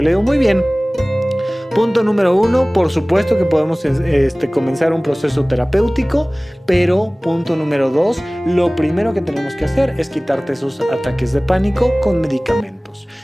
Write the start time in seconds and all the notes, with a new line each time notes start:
Already playing: C2 C3 A#4
0.03 E4
0.27 C3 C5
0.94 B4 C5
0.99 G2 C3
1.48 E4
1.71 C3 A#4
2.43 F2 F3 A4
3.15 F3 C5
3.86 C2 F3
4.35 F4
4.57 D#3
5.06 D3
5.28 C2 C3
5.79 A#4
6.01 C3
6.73 G2 C3
7.22 A#4
7.45 D3 E4
7.94 E3
8.16 F2 F3 F4
8.66 D#4
8.89 F3
9.27 F#4
9.36 G4
9.60 C2 F3
10.11 D#4
10.33 F3
10.81 A#4
11.04 C2 C3
11.53 G4
11.75 C3 C5
12.48 G2 C3 A#4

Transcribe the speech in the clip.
Y le digo, muy bien, Punto número uno, por supuesto que podemos este, comenzar un proceso terapéutico, pero punto número dos, lo primero que tenemos que hacer es quitarte esos ataques de pánico con medicamentos.